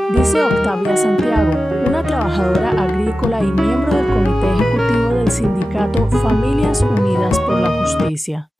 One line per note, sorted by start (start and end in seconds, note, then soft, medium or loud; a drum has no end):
0.00 0.31 G4 medium
0.00 0.31 G5 medium
0.16 0.29 D#2 medium
0.16 0.27 D#4 medium
0.16 0.27 G4 medium
0.16 0.27 A#4 medium
0.16 low bongo medium
0.16 high conga medium
0.34 0.72 A#4 loud
0.34 0.70 A#5 medium
0.50 0.64 D#2 medium
0.50 0.61 D#4 medium
0.50 0.61 G4 medium
0.50 0.61 A#4 loud
0.50 low bongo medium
0.50 high conga medium
0.68 0.86 G#4 medium
0.68 0.85 G#5 medium
0.85 1.13 D#3 medium
0.85 1.13 D#4 medium
0.85 1.18 F#4 medium
0.85 1.13 D#5 medium
0.85 1.17 F#5 medium
0.85 high bongo medium
0.85 high conga soft
1.02 high bongo soft
1.02 high conga soft
1.18 1.33 F#3 medium
1.18 1.57 D#4 medium
1.18 1.33 F#4 medium
1.18 1.33 G#4 medium
1.18 1.56 D#5 medium
1.18 high bongo medium
1.18 high conga medium
1.35 1.83 D#2 medium
1.35 1.64 D#3 medium
1.35 1.64 D#4 medium
1.35 1.64 D#5 medium
1.35 high bongo soft
1.35 high conga soft
1.52 2.05 C#4 medium
1.52 2.04 C#5 medium
1.52 high bongo medium
1.52 high conga soft
1.70 1.98 F#3 medium
1.70 1.98 F#4 medium
1.70 1.99 G#4 medium
1.70 high bongo soft
1.70 high conga soft
1.86 2.66 D#2 medium
1.86 high bongo medium
1.86 low bongo medium
1.86 high conga soft
2.04 2.32 D#3 medium
2.04 2.32 D#4 medium
2.04 2.24 D#4 medium
2.04 2.32 D#5 medium
2.04 2.25 D#5 medium
2.04 high conga soft
2.21 2.59 F4 medium
2.21 2.58 F5 medium
2.21 high bongo medium
2.21 high conga soft
2.38 2.52 F#3 medium
2.38 2.52 F#4 medium
2.38 2.52 A#4 medium
2.38 high bongo soft
2.38 high conga soft
2.55 2.69 D#3 medium
2.55 2.69 D#4 medium
2.55 3.07 F#4 medium
2.55 2.69 D#5 medium
2.55 3.07 F#5 medium
2.55 high bongo medium
2.55 high conga loud
2.71 3.19 D2 medium
2.71 3.00 F#3 medium
2.71 3.00 F#4 medium
2.71 3.00 A4 medium
2.71 high bongo soft
2.71 high conga soft
2.71 low conga medium
2.89 high bongo medium
2.89 high conga soft
3.06 3.34 F#3 medium
3.06 3.34 F#4 medium
3.06 3.34 A4 medium
3.06 high conga soft
3.23 4.02 C#2 medium
3.23 high bongo medium
3.23 low bongo medium
3.23 high conga soft
3.40 3.54 C#3 medium
3.40 3.54 C#4 medium
3.40 3.55 C#5 medium
3.40 high bongo soft
3.40 high conga medium
3.57 3.85 C#3 medium
3.57 3.85 C#4 medium
3.57 3.89 E4 medium
3.57 3.85 C#5 medium
3.57 3.89 E5 medium
3.57 high bongo medium
3.57 high conga soft
3.75 high bongo soft
3.75 high conga soft
3.91 4.05 E3 medium
3.91 4.05 E4 medium
3.91 4.27 F#4 medium
3.91 4.05 G#4 medium
3.91 4.26 F#5 medium
3.91 high bongo medium
3.91 high conga loud
4.08 4.55 G#1 medium
4.08 4.36 C#3 medium
4.08 4.36 C#4 medium
4.08 4.37 C#5 medium
4.08 high bongo soft
4.08 high conga soft
4.25 4.59 G#4 medium
4.25 4.58 G#5 medium
4.25 high bongo medium
4.25 high conga soft
4.42 4.70 E3 medium
4.42 4.71 E4 medium
4.42 4.71 G#4 medium
4.42 high bongo soft
4.42 high conga soft
4.59 5.38 A#1 medium
4.59 4.76 B4 loud
4.59 4.75 B5 medium
4.59 high bongo medium
4.59 low bongo medium
4.59 high conga soft
4.76 5.04 C#3 medium
4.76 5.04 C#4 medium
4.76 5.09 A#4 loud
4.76 5.04 C#5 medium
4.76 5.08 A#5 medium
4.76 high conga soft
4.93 high bongo medium
4.93 high conga soft
5.10 5.24 F3 medium
5.10 5.24 F4 medium
5.10 5.24 G#4 medium
5.10 high bongo soft
5.10 high conga soft
5.26 5.41 C#3 medium
5.26 5.41 C#4 medium
5.26 5.41 C#5 medium
5.26 high bongo medium
5.26 high conga medium
5.44 5.92 D#2 medium
5.44 5.72 G3 medium
5.44 5.72 G4 medium
5.44 5.72 A#4 medium
5.44 high bongo soft
5.44 high conga soft
5.44 low conga medium
5.60 high bongo medium
5.60 high conga medium
5.77 6.05 G3 medium
5.77 6.06 G4 medium
5.77 6.06 A#4 medium
5.77 high conga medium
5.95 6.74 G#1 medium
5.95 high bongo medium
5.95 low bongo medium
6.12 6.26 B2 medium
6.12 6.26 B3 medium
6.12 7.00 G#4 medium
6.12 6.26 B4 medium
6.12 7.00 G#5 medium
6.12 high bongo soft
6.12 low conga medium
6.29 6.57 B2 medium
6.29 6.57 B3 medium
6.29 6.57 B4 medium
6.29 high bongo medium
6.29 high conga soft
6.46 high bongo soft
6.46 high conga soft
6.63 6.77 D#3 medium
6.63 6.78 D#4 medium
6.63 6.78 F#4 medium
6.63 high bongo medium
6.63 high conga medium
6.80 7.28 G#2 medium
6.80 7.09 B2 medium
6.80 7.09 B3 medium
6.80 7.09 B4 medium
6.80 high bongo soft
6.80 high conga soft
6.97 7.32 B4 medium
6.97 7.30 B5 medium
6.97 high bongo medium
6.97 high conga soft
7.14 7.43 D#3 medium
7.14 7.43 D#4 medium
7.14 7.43 F#4 medium
7.14 high bongo soft
7.14 high conga soft
7.31 8.10 D#2 medium
7.31 7.51 C#5 loud
7.31 7.50 C#6 medium
7.31 high bongo medium
7.31 low bongo medium
7.31 high conga soft
7.48 7.77 A#2 medium
7.48 7.77 A#3 medium
7.48 7.77 A#4 medium
7.48 8.10 D#5 loud
7.48 8.10 D#6 medium
7.48 high conga soft
7.65 high bongo medium
7.65 high conga soft
7.82 7.97 C#3 medium
7.82 7.97 C#4 medium
7.82 7.97 D#4 medium
7.82 high bongo soft
7.82 high conga soft
7.99 8.10 A#2 medium
7.99 8.10 A#3 medium
7.99 8.10 A#4 medium
7.99 high bongo medium
7.99 high conga medium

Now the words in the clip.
dice Octavia Santiago, una trabajadora agrícola y miembro del comité ejecutivo del sindicato Familias Unidas por la Justicia.